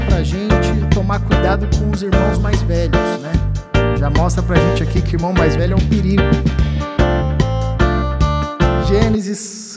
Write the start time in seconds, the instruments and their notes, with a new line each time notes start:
0.10 fingered electric bass D2, kick, closed hi-hat
0.31 closed hi-hat
0.50 fingered electric bass C2, clean electric guitar F3 A3 D4, upright piano F4 A4 D5, kick, closed hi-hat
0.72 fingered electric bass D2, closed hi-hat
0.92 fingered electric bass A1, kick, cross-stick, closed hi-hat
1.13 closed hi-hat
1.31 fingered electric bass C2, clean electric guitar F3 A3 D4, upright piano F4 A4 D5, kick, closed hi-hat
1.54 upright piano A4 D5
1.72 fingered electric bass D2, kick, closed hi-hat
1.93 muted clean electric guitar stroke, closed hi-hat
2.12 fingered electric bass C2, clean electric guitar F3 A3 D4, upright piano F4 A4 D5, kick, open hi-hat
2.35 fingered electric bass A#1
2.53 fingered electric bass A1, kick, cross-stick, closed hi-hat
2.75 closed hi-hat
2.93 clean electric guitar F3 A3 D4, upright piano F4 A4 D5, kick, open hi-hat
3.34 fingered electric bass G1, kick, closed hi-hat
3.55 closed hi-hat
3.74 fingered electric bass A1, clean electric guitar A#3 D4 G4, upright piano G4 A#4 D5, kick, closed hi-hat
3.96 fingered electric bass A#1, closed hi-hat
4.15 fingered electric bass A#1, kick, cross-stick, closed hi-hat
4.37 closed hi-hat
4.55 fingered electric bass A1, clean electric guitar A#3 D4 G4, upright piano G4 A#4 D5, kick, open hi-hat
4.97 fingered electric bass G1, kick, closed hi-hat
5.19 closed hi-hat
5.36 fingered electric bass G1, clean electric guitar A#3 D4 G4, upright piano G4 A#4 D5, kick, closed hi-hat
5.58 fingered electric bass A#1, muted clean electric guitar stroke
5.77 fingered electric bass D2, kick, snare
5.91 snare
6.18 fingered electric bass C2, clean electric guitar A#3 D4 G4, upright piano G4 A#4 D5, mid tom
6.32 snare
6.45 snare
6.58 fingered electric bass D2, kick, crash
6.80 tenor saxophone D4, closed hi-hat
6.99 fingered electric bass C2, clean electric guitar F3 A3 D4, tenor saxophone C4, upright piano F4 A4 D5, kick, closed hi-hat
7.21 fingered electric bass D2
7.40 fingered electric bass A1, tenor saxophone C4, kick, cross-stick, closed hi-hat
7.61 closed hi-hat
7.80 fingered electric bass C2, clean electric guitar F3 A3 D4, tenor saxophone D4, upright piano F4 A4 D5, kick, closed hi-hat
8.03 upright piano A4 D5
8.21 fingered electric bass D2, tenor saxophone D4, kick, closed hi-hat
8.42 muted clean electric guitar stroke, closed hi-hat
8.60 fingered electric bass C2, clean electric guitar F3 A3 D4, tenor saxophone C4, upright piano F4 A4 D5, kick, closed hi-hat
8.83 fingered electric bass A#1, closed hi-hat
9.01 fingered electric bass A1, kick, cross-stick, closed hi-hat